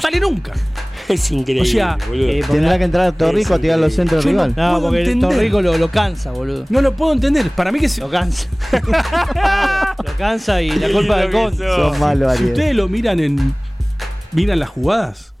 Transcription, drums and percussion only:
0.05 closed hi-hat medium
0.14 kick loud
0.14 clap medium
0.14 closed hi-hat medium
0.25 closed hi-hat medium
0.56 kick medium
0.56 open hi-hat medium
0.66 closed hi-hat medium
0.77 clap loud
0.77 closed hi-hat medium
0.87 closed hi-hat medium
0.97 closed hi-hat medium
1.08 closed hi-hat medium
1.18 kick loud
1.18 closed hi-hat soft
1.23 closed hi-hat soft
1.28 closed hi-hat medium
1.33 closed hi-hat medium
1.38 closed hi-hat medium
1.59 kick loud
1.59 closed hi-hat medium
1.70 closed hi-hat medium
1.80 closed hi-hat medium
1.90 kick medium
1.90 closed hi-hat medium
2.01 clap loud
2.21 kick medium
2.21 closed hi-hat medium
2.32 closed hi-hat medium
2.42 clap loud
2.42 closed hi-hat medium
2.52 closed hi-hat medium
2.63 closed hi-hat medium
2.73 kick loud
2.73 closed hi-hat medium
2.84 closed hi-hat medium
3.04 closed hi-hat medium
3.25 closed hi-hat medium
3.35 closed hi-hat medium
3.45 kick loud
3.45 clap medium
3.45 closed hi-hat medium
3.56 closed hi-hat medium
3.87 kick medium
3.87 open hi-hat medium
3.97 closed hi-hat medium
4.08 clap loud
4.08 closed hi-hat medium
4.18 closed hi-hat medium
4.28 closed hi-hat medium
4.39 closed hi-hat medium
4.49 closed hi-hat medium
4.69 closed hi-hat medium
4.90 kick loud
4.90 closed hi-hat medium
5.01 closed hi-hat medium
5.11 closed hi-hat medium
5.21 kick medium
5.21 closed hi-hat medium
5.32 clap loud
5.52 kick medium
5.52 closed hi-hat medium
5.63 closed hi-hat medium
5.73 clap loud
5.73 closed hi-hat medium
5.83 closed hi-hat medium
5.94 closed hi-hat medium
6.04 kick loud
6.04 closed hi-hat medium
6.15 closed hi-hat medium
6.35 closed hi-hat medium
6.56 closed hi-hat medium
6.67 closed hi-hat medium
6.76 kick loud
6.76 clap medium
6.76 closed hi-hat medium
6.87 closed hi-hat medium
7.18 kick medium
7.18 open hi-hat medium
7.28 closed hi-hat medium
7.39 clap loud
7.39 closed hi-hat medium
7.49 closed hi-hat medium
7.59 closed hi-hat medium
7.70 closed hi-hat medium
7.80 kick loud
7.80 closed hi-hat soft
7.85 closed hi-hat soft
7.90 closed hi-hat medium
7.96 closed hi-hat medium
8.01 closed hi-hat medium
8.21 kick loud
8.21 closed hi-hat medium
8.21 crash loud
8.32 closed hi-hat medium
8.42 closed hi-hat medium
8.52 kick medium
8.52 closed hi-hat medium
8.63 clap loud
8.83 kick medium
8.83 closed hi-hat medium
8.94 closed hi-hat medium
9.04 clap loud
9.04 closed hi-hat medium
9.14 closed hi-hat medium
9.25 closed hi-hat medium
9.35 kick loud
9.35 closed hi-hat medium
9.46 closed hi-hat medium
9.66 closed hi-hat medium
9.87 closed hi-hat medium
9.98 closed hi-hat medium
10.07 kick loud
10.07 clap medium
10.07 closed hi-hat medium
10.18 closed hi-hat medium
10.49 kick medium
10.49 open hi-hat medium
10.59 closed hi-hat medium
10.70 clap loud
10.70 closed hi-hat medium
10.80 closed hi-hat medium
10.90 closed hi-hat medium
11.01 closed hi-hat medium
11.12 closed hi-hat medium
11.32 closed hi-hat medium
11.53 kick loud
11.53 closed hi-hat medium
11.63 closed hi-hat medium
11.73 closed hi-hat medium
11.84 kick medium
11.84 closed hi-hat medium
11.94 clap loud
12.14 kick medium
12.14 closed hi-hat medium
12.25 closed hi-hat medium
12.35 clap loud
12.35 closed hi-hat medium
12.45 closed hi-hat medium
12.56 closed hi-hat medium
12.66 kick loud
12.66 closed hi-hat medium
12.77 closed hi-hat medium
12.97 closed hi-hat medium
13.18 closed hi-hat medium
13.29 closed hi-hat medium
13.38 kick loud
13.38 clap loud
13.38 closed hi-hat medium
13.49 closed hi-hat medium
13.80 kick medium
13.80 open hi-hat medium
13.90 closed hi-hat medium
14.01 clap loud
14.01 closed hi-hat medium
14.11 closed hi-hat medium
14.21 closed hi-hat medium
14.32 closed hi-hat medium
14.42 kick medium
14.42 closed hi-hat soft
14.47 closed hi-hat soft
14.52 closed hi-hat medium
14.58 closed hi-hat medium
14.63 closed hi-hat medium
14.83 kick loud
14.83 closed hi-hat medium

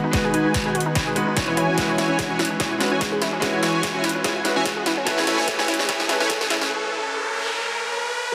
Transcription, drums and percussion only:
0.13 kick loud
0.13 snare medium
0.13 closed hi-hat medium
0.34 closed hi-hat medium
0.54 kick medium
0.54 snare medium
0.54 closed hi-hat medium
0.75 closed hi-hat soft
0.80 closed hi-hat medium
0.95 kick loud
0.95 snare medium
0.95 closed hi-hat medium
1.16 closed hi-hat medium
1.37 kick loud
1.37 snare medium
1.37 closed hi-hat medium
1.57 closed hi-hat medium
1.78 kick medium
1.78 snare medium
1.78 closed hi-hat medium
1.98 snare medium
1.98 closed hi-hat medium
2.19 kick medium
2.19 snare medium
2.19 closed hi-hat medium
2.39 snare medium
2.39 closed hi-hat soft
2.45 closed hi-hat medium
2.60 kick medium
2.60 snare medium
2.60 closed hi-hat medium
2.81 snare medium
2.81 closed hi-hat medium
3.01 kick loud
3.01 snare medium
3.01 closed hi-hat medium
3.22 snare medium
3.22 closed hi-hat medium
3.42 kick medium
3.42 snare medium
3.42 closed hi-hat medium
3.63 snare medium
3.63 closed hi-hat medium
3.83 kick medium
3.83 snare medium
3.83 closed hi-hat medium
4.04 snare medium
4.04 closed hi-hat soft
4.09 closed hi-hat medium
4.24 kick loud
4.24 snare medium
4.24 closed hi-hat medium
4.45 snare medium
4.45 closed hi-hat medium
4.66 kick loud
4.66 snare medium
4.66 closed hi-hat medium
4.86 snare medium
4.86 closed hi-hat medium
5.07 kick loud
5.07 snare medium
5.07 closed hi-hat medium
5.18 snare medium
5.27 snare medium
5.27 closed hi-hat medium
5.38 snare medium
5.48 kick loud
5.48 snare medium
5.48 closed hi-hat medium
5.59 snare medium
5.68 snare medium
5.68 closed hi-hat medium
5.74 closed hi-hat medium
5.79 snare medium
5.89 kick loud
5.89 snare loud
5.89 closed hi-hat medium
6.00 snare medium
6.09 snare loud
6.09 closed hi-hat medium
6.20 snare medium
6.30 kick loud
6.30 snare loud
6.30 closed hi-hat medium
6.41 snare medium
6.50 snare loud
6.50 closed hi-hat medium
6.61 snare medium

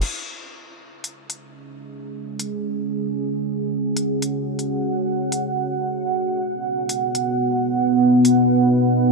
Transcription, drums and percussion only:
0.01 crash medium
1.04 open hi-hat medium
1.30 open hi-hat medium
2.39 open hi-hat medium
3.97 open hi-hat medium
4.22 open hi-hat medium
4.59 open hi-hat soft
5.32 open hi-hat medium
6.89 open hi-hat medium
7.15 open hi-hat medium
8.25 open hi-hat medium

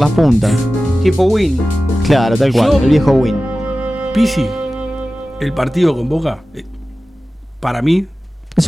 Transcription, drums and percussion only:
0.05 closed hi-hat soft
0.31 kick soft
0.31 open hi-hat soft
0.58 closed hi-hat medium
0.74 open hi-hat soft
0.85 kick soft
0.85 open hi-hat soft
1.12 closed hi-hat soft
1.30 open hi-hat soft
1.41 kick soft
1.41 open hi-hat soft
1.70 closed hi-hat soft
1.89 open hi-hat soft
2.02 kick soft
2.02 open hi-hat soft
2.35 closed hi-hat medium
2.57 open hi-hat soft
2.71 kick medium
2.71 crash medium
2.94 cymbal swell soft

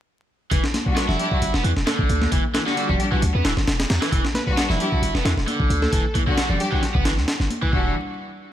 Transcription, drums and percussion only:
0.51 kick loud
0.51 closed hi-hat medium
0.64 snare medium
0.74 snare medium
0.74 closed hi-hat medium
0.74 high conga medium
0.86 kick loud
0.97 snare loud
0.97 closed hi-hat medium
1.09 snare soft
1.09 low conga medium
1.19 closed hi-hat medium
1.31 kick medium
1.42 closed hi-hat medium
1.54 snare medium
1.64 closed hi-hat medium
1.76 snare soft
1.87 snare loud
1.87 closed hi-hat medium
1.87 high conga medium
1.99 kick loud
2.09 closed hi-hat medium
2.22 snare soft
2.22 high conga medium
2.32 kick loud
2.32 closed hi-hat medium
2.55 snare loud
2.55 closed hi-hat medium
2.55 high conga medium
2.67 snare soft
2.77 closed hi-hat medium
2.89 kick medium
2.89 low conga loud
3.00 closed hi-hat medium
3.12 kick loud
3.22 closed hi-hat medium
3.45 snare loud
3.45 closed hi-hat medium
3.57 snare medium
3.67 snare loud
3.67 closed hi-hat medium
3.80 snare loud
3.80 closed hi-hat medium
3.90 snare loud
3.90 closed hi-hat medium
4.02 snare loud
4.02 closed hi-hat medium
4.12 kick loud
4.12 closed hi-hat medium
4.25 snare medium
4.34 snare medium
4.34 closed hi-hat medium
4.34 high conga medium
4.47 kick medium
4.57 snare loud
4.57 closed hi-hat medium
4.70 snare soft
4.70 low conga medium
4.80 closed hi-hat medium
4.92 kick loud
5.03 closed hi-hat medium
5.15 snare medium
5.25 snare loud
5.25 closed hi-hat medium
5.38 snare soft
5.47 closed hi-hat medium
5.47 high conga medium
5.60 kick medium
5.70 closed hi-hat medium
5.82 snare soft
5.82 high conga medium
5.93 kick loud
5.93 closed hi-hat medium
6.15 kick loud
6.15 closed hi-hat medium
6.15 high conga medium
6.27 kick loud
6.38 snare loud
6.38 closed hi-hat medium
6.50 low conga loud
6.60 closed hi-hat medium
6.72 kick loud
6.83 snare soft
6.83 closed hi-hat medium
6.95 kick medium
7.05 snare loud
7.05 closed hi-hat medium
7.17 snare soft
7.28 snare loud
7.28 closed hi-hat medium
7.40 snare soft
7.50 closed hi-hat medium
7.50 high conga medium
7.63 kick medium
7.73 kick loud

